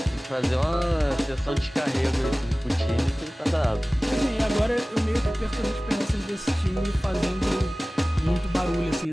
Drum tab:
RD |x---x---x-x-x-x-x---x---x---x---|x---x-x-x-x-x---x-x-x-x-x---x-x-|x---x---x-x-x-x-x---xxxxx---x-xx|x---x---x---x---x---x-------x-x-|
SD |--o-----o-------------o-o-------|----o-o-o-o-o-o-o-------o-----o-|--o-----o-----------ooooo---o-oo|----o---o---o-------o-o-----o-o-|
BD |o-----------o-----o-o-----------|o-------------------o-----------|o-----------o-----o-------------|o-------------o-----------------|

RD |x---x---x-x-x-x-x---x---x---xxx-|x---x---x---x---x---x---x---x-x-|
SD |--o-----o-------------o-o---ooo-|----o---o-----------o-o-----o---|
BD |o-----------o-----o-o-----------|o-----------o-o-----------------|